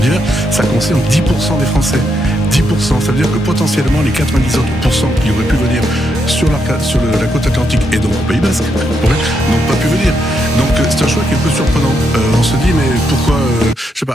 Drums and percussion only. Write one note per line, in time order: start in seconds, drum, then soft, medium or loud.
0.29 kick medium
0.29 open hi-hat medium
0.62 snare medium
0.62 open hi-hat medium
0.95 open hi-hat soft
1.26 kick loud
1.26 open hi-hat medium
1.60 open hi-hat medium
1.76 kick medium
1.92 snare loud
1.92 open hi-hat medium
2.25 kick medium
2.25 open hi-hat medium
2.58 kick loud
2.58 open hi-hat medium
2.90 kick medium
2.90 open hi-hat medium
3.23 snare loud
3.23 open hi-hat medium
3.55 open hi-hat medium
3.73 snare soft
3.88 kick loud
3.88 open hi-hat medium
4.21 open hi-hat medium
4.36 kick loud
4.36 snare soft
4.53 snare loud
4.53 open hi-hat medium
4.85 kick medium
4.85 open hi-hat medium
5.17 kick loud
5.17 open hi-hat medium
5.50 kick medium
5.50 open hi-hat medium
5.82 snare loud
5.82 open hi-hat medium
6.15 open hi-hat medium
6.47 kick loud
6.47 open hi-hat medium
6.80 open hi-hat medium
6.96 kick medium
6.96 snare soft
7.13 snare medium
7.13 open hi-hat medium
7.45 kick medium
7.45 open hi-hat medium
7.77 kick loud
7.77 snare medium
8.11 snare medium
8.43 snare medium
8.60 snare medium
8.76 snare medium
8.91 snare medium
9.06 kick loud
9.06 crash loud
9.40 open hi-hat medium
9.72 snare loud
9.72 open hi-hat medium
10.05 kick loud
10.05 open hi-hat medium
10.37 open hi-hat medium
10.70 kick loud
10.70 open hi-hat medium
11.02 snare loud
11.02 open hi-hat medium
11.35 open hi-hat medium
11.53 snare soft
11.67 kick loud
11.67 open hi-hat medium
12.00 open hi-hat medium
12.32 snare loud
12.32 open hi-hat medium
12.64 kick loud
12.64 open hi-hat medium
12.96 open hi-hat medium
13.28 kick medium
13.28 open hi-hat medium
13.60 snare loud
13.60 open hi-hat medium